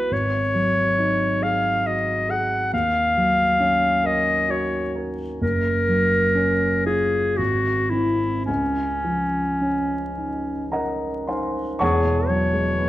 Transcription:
0.00 0.14 E4 soft
0.00 0.14 F#4 soft
0.00 0.14 B4 medium
0.11 2.68 G#1 soft
0.11 1.44 C#5 medium
0.55 1.24 F#3 soft
0.99 1.67 D#4 soft
1.41 2.10 G#4 soft
1.41 1.88 F5 medium
1.85 2.55 F#4 soft
1.85 2.32 D#5 medium
2.29 2.73 G#4 soft
2.29 2.73 F#5 medium
2.73 5.38 D#2 soft
2.73 4.07 F5 medium
3.17 3.87 F#3 soft
3.60 4.31 C#4 soft
4.04 4.77 A#4 soft
4.04 4.52 D#5 medium
4.48 5.23 F#4 soft
4.48 4.96 C#5 medium
4.96 5.42 A#4 soft
5.41 7.34 F#1 soft
5.41 6.82 A#4 medium
5.89 6.66 F#3 soft
6.35 7.18 C#4 soft
6.86 7.39 F4 soft
6.86 7.38 G#4 medium
7.37 8.44 G#1 soft
7.37 7.92 F#4 soft
7.90 8.44 C4 soft
7.90 8.45 E4 medium
7.90 8.44 E4 soft
8.46 11.77 C#2 soft
8.46 10.69 C#4 soft
9.04 9.95 F3 soft
9.61 10.51 C#4 soft
10.18 11.07 D#4 soft
10.72 11.61 C#4 soft
10.72 11.25 A#4 soft
10.72 11.24 D#5 soft
10.72 11.25 F#5 soft
10.72 11.28 A#5 medium
11.27 11.81 D#4 soft
11.27 11.77 C5 soft
11.27 11.77 F5 soft
11.27 11.77 G#5 soft
11.27 11.80 C6 soft
11.79 12.88 E1 soft
11.79 12.88 E2 medium
11.79 12.29 G#4 soft
11.79 12.88 C#5 medium
11.79 12.88 F#5 medium
11.79 12.88 A5 medium
11.79 12.88 C#6 medium
12.05 12.44 B2 soft
12.28 12.68 F#3 soft
12.28 12.88 C#5 medium
12.53 12.88 G#3 soft
12.78 12.88 B3 soft

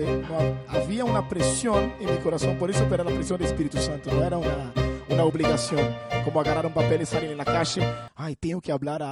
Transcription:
0.05 0.13 C2 medium
0.05 0.13 C3 medium
0.05 0.14 G4 medium
0.05 0.13 C5 medium
0.05 0.14 D#5 medium
0.39 0.47 C2 soft
0.39 0.47 C3 medium
0.39 0.48 G4 soft
0.39 0.47 C5 medium
0.39 0.48 D#5 soft
0.72 0.81 C2 medium
0.72 0.81 C3 medium
0.72 0.80 G4 medium
0.72 0.81 C5 soft
0.72 0.82 D#5 medium
1.06 1.14 C2 medium
1.06 1.14 C3 medium
1.06 1.14 G4 soft
1.06 1.15 C5 medium
1.06 1.15 D#5 soft
1.06 3.05 A#5 medium
1.39 1.48 C2 medium
1.39 1.48 C3 medium
1.39 1.48 G4 medium
1.39 1.47 C5 medium
1.39 1.48 D#5 medium
1.73 1.81 C2 medium
1.73 1.82 C3 medium
1.73 1.82 G4 medium
1.73 1.81 C5 medium
1.73 1.83 D#5 medium
2.07 2.15 C2 medium
2.07 2.16 C3 medium
2.07 2.15 G4 medium
2.07 2.15 C5 medium
2.07 2.16 D#5 medium
2.40 2.48 C2 medium
2.40 2.49 C3 medium
2.40 2.49 G4 medium
2.40 2.48 C5 soft
2.40 2.50 D#5 medium
2.74 2.83 C2 medium
2.74 2.82 C3 medium
2.74 2.82 G4 medium
2.74 2.82 C5 medium
2.74 2.82 D#5 medium
3.07 3.17 C2 medium
3.07 3.16 C3 medium
3.07 3.15 G4 soft
3.07 3.17 C5 soft
3.07 3.17 D#5 medium
3.42 3.51 C2 medium
3.42 3.50 C3 medium
3.42 3.50 G4 medium
3.42 3.51 C5 medium
3.42 3.51 D#5 medium
3.76 3.85 C2 medium
3.76 3.84 C3 medium
3.76 3.85 G4 medium
3.76 3.84 C5 medium
3.76 3.84 D#5 medium
4.09 4.18 C2 medium
4.09 4.18 C3 medium
4.09 4.18 G4 medium
4.09 4.19 C5 medium
4.09 4.17 D#5 medium
4.42 4.52 C2 medium
4.42 4.52 C3 medium
4.42 4.52 G4 medium
4.42 4.53 C5 medium
4.42 4.50 D#5 medium
4.76 4.85 C2 medium
4.76 4.84 C3 medium
4.76 4.85 G4 medium
4.76 4.87 C5 medium
4.76 4.84 D#5 medium
5.10 5.20 C2 medium
5.10 5.18 C3 medium
5.10 5.19 G4 medium
5.10 5.19 C5 medium
5.10 5.18 D#5 medium
5.43 5.53 A#1 medium
5.43 5.53 A#2 medium
5.43 5.53 A#4 medium
5.43 7.42 D5 soft
5.43 5.52 D5 medium
5.43 5.52 F5 medium
5.43 7.42 D6 soft
5.77 5.86 A#1 medium
5.77 5.87 A#2 medium
5.77 5.86 A#4 medium
5.77 5.85 D5 medium
5.77 5.85 F5 medium
6.10 6.20 A#1 medium
6.10 6.21 A#2 medium
6.10 6.20 A#4 soft
6.10 6.20 D5 medium
6.10 6.18 F5 soft
6.45 6.54 A#1 medium
6.45 6.54 A#2 medium
6.45 6.53 A#4 medium
6.45 6.54 D5 soft
6.45 6.53 F5 medium
6.78 6.87 A#1 medium
6.78 6.87 A#2 medium
6.78 6.88 A#4 medium
6.78 6.88 D5 medium
6.78 6.86 F5 soft
7.12 7.21 A#1 medium
7.12 7.21 A#2 medium
7.12 7.21 A#4 soft
7.12 7.21 D5 soft
7.12 7.20 F5 medium
7.46 7.55 A#1 medium
7.46 7.55 A#2 soft
7.46 7.55 A#4 medium
7.46 7.54 D5 soft
7.46 7.55 F5 medium
7.46 8.08 E6 soft
7.79 7.89 A#1 soft
7.79 7.88 A#2 medium
7.79 7.88 A#4 soft
7.79 7.90 D5 soft
7.79 7.87 F5 soft

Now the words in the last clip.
não ha- havia uma pressão em meu coração, por isso era a pressão do Espírito Santo, não era uma uma obrigação, como agarrar um papel e sair na caixa, ai, tenho que falar a